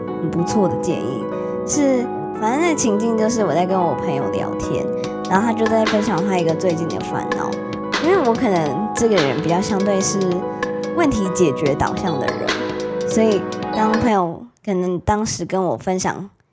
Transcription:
Already playing: tine electric piano G#2 B2 F#3, harp A4 B4 C#5
0.07 808-style bass G#1, tine electric piano G#2, harp F#4
0.28 tine electric piano G#2
0.39 harp G#4
0.49 tine electric piano G#2, harp B4
0.69 808-style bass G#1, tine electric piano G#2
0.90 tine electric piano G#2, harp C#5
1.01 808-style bass B2
1.11 808-style bass G#1, tine electric piano G#2
1.21 harp B4
1.31 tine electric piano F#3, harp D#5
1.52 808-style bass D#2, tine electric piano B2
1.73 808-style bass G#1, tine electric piano G#2, harp F#4
1.94 tine electric piano G#2
2.04 harp G#4
2.14 tine electric piano G#2, 808-style bass D#3
2.25 808-style bass G#1
2.35 808-style bass G#1, tine electric piano G#2, harp A4
2.56 tine electric piano G#2
2.66 harp B4
2.76 tine electric piano G#2
2.87 harp B4
2.97 tine electric piano F#3
3.18 808-style bass G#1, tine electric piano B2, harp C#5
3.38 808-style bass G#1, tine electric piano G#2, harp F#4
3.59 tine electric piano G#2
3.70 harp G#4
3.80 808-style bass G#2, tine electric piano G#2, harp B4
3.90 808-style bass G#1
4.01 808-style bass G#1, tine electric piano G#2
4.21 tine electric piano G#2, harp C#5
4.32 808-style bass B2
4.42 808-style bass G#2, tine electric piano G#2
4.52 harp B4
4.63 tine electric piano F#3, harp D#5
4.73 808-style bass D#2
4.83 tine electric piano B2
5.04 808-style bass G#1, tine electric piano G#2, harp F#4, kick, closed hi-hat
5.25 tine electric piano G#2, closed hi-hat
5.35 808-style bass G#2, harp G#4, kick
5.45 tine electric piano G#2
5.66 tine electric piano G#2, harp A4, cross-stick, closed hi-hat
5.87 tine electric piano G#2, snare, clap, closed hi-hat
5.97 harp B4
6.07 808-style bass G#1, tine electric piano G#2, kick
6.18 harp B4, closed hi-hat
6.28 tine electric piano F#3
6.39 closed hi-hat
6.49 808-style bass G#2, tine electric piano B2, harp C#5, closed hi-hat
6.69 tine electric piano G#2, harp F#4, closed hi-hat
6.90 tine electric piano G#2, closed hi-hat
7.01 808-style bass G#1, harp G#4, kick
7.11 tine electric piano G#2, harp B4
7.32 808-style bass G#1, tine electric piano G#2, cross-stick, closed hi-hat
7.52 tine electric piano G#2, harp C#5, closed hi-hat
7.63 808-style bass B2
7.73 808-style bass G#1, tine electric piano G#2, kick
7.83 harp B4
7.94 808-style bass D#2, tine electric piano F#3, harp D#5, snare, clap, closed hi-hat
8.04 808-style bass G#2, kick, closed hi-hat
8.14 808-style bass G#1, tine electric piano B2, kick
8.25 closed hi-hat
8.35 808-style bass G#1, tine electric piano G#2, harp F#4, kick, closed hi-hat
8.56 tine electric piano G#2, 808-style bass D#3, closed hi-hat
8.66 808-style bass G#1, harp G#4, kick
8.76 tine electric piano G#2
8.97 tine electric piano G#2, harp A4, cross-stick, closed hi-hat
9.18 tine electric piano G#2, snare, clap, closed hi-hat
9.28 harp B4
9.38 808-style bass G#1, tine electric piano G#2, kick
9.49 harp B4, closed hi-hat
9.59 tine electric piano F#3
9.70 closed hi-hat
9.80 808-style bass G#1, tine electric piano B2, harp C#5, closed hi-hat
10.01 tine electric piano G#2, 808-style bass D#3, harp F#4, closed hi-hat
10.21 tine electric piano G#2, closed hi-hat
10.32 808-style bass G#1, harp G#4, kick
10.42 tine electric piano G#2, harp B4
10.63 808-style bass G#1, tine electric piano G#2, cross-stick, closed hi-hat
10.83 tine electric piano G#2, harp C#5, closed hi-hat
10.94 808-style bass B2
11.04 808-style bass G#2, tine electric piano G#2, kick
11.14 harp B4
11.25 tine electric piano F#3, harp D#5
11.45 tine electric piano B2
11.66 808-style bass G#1, tine electric piano G#2, ambient pad F#3 D#4 F#4 B4, harp F#4, kick, closed hi-hat
11.87 tine electric piano G#2, closed hi-hat
11.97 808-style bass G#2, harp G#4, kick
12.07 tine electric piano G#2, synth pluck B4
12.28 tine electric piano G#2, harp A4, synth pluck D#5, cross-stick, closed hi-hat
12.49 tine electric piano G#2, snare, clap, closed hi-hat
12.59 harp B4
12.70 808-style bass G#1, tine electric piano G#2, kick
12.80 harp B4, closed hi-hat
12.90 tine electric piano F#3
13.01 closed hi-hat
13.11 808-style bass G#2, tine electric piano B2, harp C#5, closed hi-hat
13.31 tine electric piano G#2, harp F#4, closed hi-hat
13.52 tine electric piano G#2, closed hi-hat
13.63 808-style bass G#1, harp G#4, kick
13.73 tine electric piano G#2, harp B4, synth pluck C#5
13.94 808-style bass G#1, tine electric piano G#2, synth pluck D#5, cross-stick, closed hi-hat

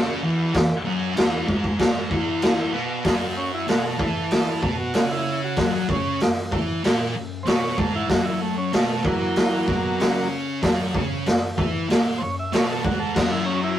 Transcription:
Already playing: distorted electric guitar C#3 C#4
0.22 distorted electric guitar E2 E3
0.53 muted distorted electric guitar stroke, kick, snare, crash
0.84 distorted electric guitar F#2 F#3
1.15 distorted electric guitar E2 E3, snare, crash
1.47 distorted electric guitar G#2 G#3, kick
1.64 kick
1.79 distorted electric guitar G#2 G#3, kick, snare, crash
2.10 distorted electric guitar E2 E3, kick
2.42 snare, crash
2.72 distorted electric guitar B2 B3
3.04 distorted electric guitar F#2 F#3, kick, snare, open hi-hat
3.37 transistor combo organ C#4
3.54 transistor combo organ E4
3.67 distorted electric guitar B2 B3, transistor combo organ F#4, snare, open hi-hat
3.82 transistor combo organ G#4
3.87 transistor combo organ A4
3.98 distorted electric guitar E3 E4, kick
4.31 snare, open hi-hat
4.62 distorted electric guitar B2 B3, kick
4.80 transistor combo organ F#4
4.94 distorted electric guitar C#3 C#4, snare, open hi-hat
5.11 transistor combo organ E4
5.44 transistor combo organ F#4
5.56 distorted electric guitar F#2 F#3, kick, snare, open hi-hat
5.88 distorted electric guitar C#3 C#4, transistor combo organ C#4, kick
6.20 distorted electric guitar F#2, snare, open hi-hat
6.51 distorted electric guitar E3 E4, kick
6.84 distorted electric guitar A#2 A#3, snare, open hi-hat
7.15 distorted electric guitar F#2
7.43 distorted electric guitar B2 B3, transistor combo organ C5 C#5, open hi-hat
7.48 snare
7.77 distorted electric guitar G#2 G#3, transistor combo organ A4, kick
7.95 transistor combo organ E4
8.09 distorted electric guitar F#2 F#3, transistor combo organ F#4, kick, snare, open hi-hat
8.26 transistor combo organ E4
8.42 transistor combo organ A3
8.58 transistor combo organ C#4
8.72 distorted electric guitar B2 B3, transistor combo organ A3, snare, open hi-hat
9.03 distorted electric guitar E3 E4, transistor combo organ F#3, kick
9.07 transistor combo organ A#3
9.36 snare, open hi-hat
9.68 distorted electric guitar B2 B3, kick
9.99 distorted electric guitar C#3 C#4, snare, open hi-hat
10.62 distorted electric guitar F#2 F#3, kick, snare, open hi-hat
10.95 distorted electric guitar C#3 C#4, kick
11.26 distorted electric guitar F#2, snare, open hi-hat
11.57 distorted electric guitar E3 E4, kick
11.89 distorted electric guitar A#2 A#3, snare, open hi-hat
12.18 distorted electric guitar F#2, transistor combo organ C5
12.22 transistor combo organ C#5
12.39 transistor combo organ E5
12.52 distorted electric guitar B2 B3, transistor combo organ C#5, snare, open hi-hat
12.71 transistor combo organ A4
12.83 distorted electric guitar G#2 G#3, transistor combo organ F#4, kick
13.00 transistor combo organ A4
13.15 distorted electric guitar F#2 F#3, transistor combo organ F#4, kick, snare, crash
13.31 transistor combo organ E4
13.46 transistor combo organ C#4
13.63 transistor combo organ E4

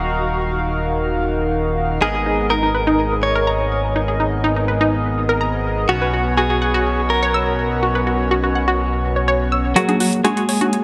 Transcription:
Already playing: analog synth bass D#1, analog polysynth D#3 D#4 F#4 A#4 F5, clean electric guitar F#4
2.02 analog synth bass G#1, analog polysynth G#2 B3 G#4 A#4 D#5, synth pluck D#4, clean electric guitar G#4
2.15 synth pluck G#4
2.26 synth pluck D#4
2.50 synth pluck D#4, clean electric guitar A#4
2.63 synth pluck D#4
2.75 synth pluck B4
2.87 synth pluck D#4
3.23 clean electric guitar C#5
3.35 synth pluck A#4
3.47 synth pluck A#5
3.96 synth pluck D#4
4.08 synth pluck G#4
4.20 synth pluck D#4
4.44 synth pluck D#4
4.56 synth pluck D#4
4.68 synth pluck B4
4.81 synth pluck D#4
5.29 synth pluck A#4
5.41 synth pluck A#5
5.89 analog synth bass B1, analog polysynth B2 B3 C#4 F#4 C#5, clean electric guitar F#4, synth pluck F#4
6.02 synth pluck B4
6.13 synth pluck F#4
6.37 synth pluck F#4, clean electric guitar G#4
6.50 synth pluck F#4
6.62 synth pluck F#5
6.74 synth pluck F#4
7.10 clean electric guitar A#4
7.23 synth pluck C#5
7.34 synth pluck E6
7.83 synth pluck F#4
7.95 synth pluck B4
8.07 synth pluck F#4
8.31 synth pluck F#4
8.44 synth pluck F#4
8.55 synth pluck F#5
8.68 synth pluck F#4
9.16 synth pluck C#5
9.28 synth pluck C#5
9.52 synth pluck E6
9.76 clean electric guitar F#3 F#4, analog polysynth A#3 F#4 G#4 C#5, synth pluck F#4, supersaw synth F#5, closed hi-hat
9.89 synth pluck G#4, closed hi-hat, high conga
10.00 synth pluck F#4, open hi-hat
10.13 closed hi-hat
10.24 clean electric guitar G#3 G#4, synth pluck F#4, supersaw synth G#5, closed hi-hat, high conga
10.37 synth pluck F#4, closed hi-hat
10.49 synth pluck C#5, open hi-hat
10.61 synth pluck F#4, closed hi-hat, high conga
10.73 closed hi-hat

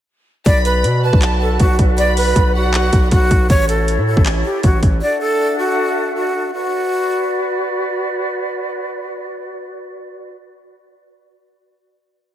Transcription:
0.46 808-style bass B1, flute section F#4 B4 D5, flute D5, violin section B5, kick, closed hi-hat
0.65 flute B4, closed hi-hat
0.84 808-style bass B2, closed hi-hat
1.03 flute B4, violin section A5
1.13 808-style bass B1, kick
1.22 clap, closed hi-hat
1.41 flute A4
1.60 808-style bass B1, flute F#4, kick, closed hi-hat
1.79 808-style bass B1, kick, closed hi-hat
1.98 flute D5, violin section B5, closed hi-hat
2.17 flute B4, open hi-hat
2.36 808-style bass B1, kick, closed hi-hat
2.55 flute F#4, violin section F#5
2.74 clap, closed hi-hat
2.93 808-style bass B1, kick, closed hi-hat
3.11 808-style bass B1, flute F#4, kick, closed hi-hat
3.31 808-style bass B1, kick, closed hi-hat
3.50 808-style bass A1, flute section E4 A4 C#5, flute C#5, kick, closed hi-hat
3.69 flute A4, closed hi-hat
3.88 closed hi-hat
3.98 808-style bass A2
4.07 flute A4
4.17 808-style bass A1, kick
4.26 clap, closed hi-hat
4.45 flute G4
4.63 808-style bass A1, flute F#4, kick, closed hi-hat
4.83 808-style bass A1, kick, closed hi-hat
5.02 flute section D4 A4 E5 F#5, flute D5
5.21 flute A4
5.59 flute F#4
6.16 flute F#4
6.54 flute section F#4 B4 D5, flute F#4

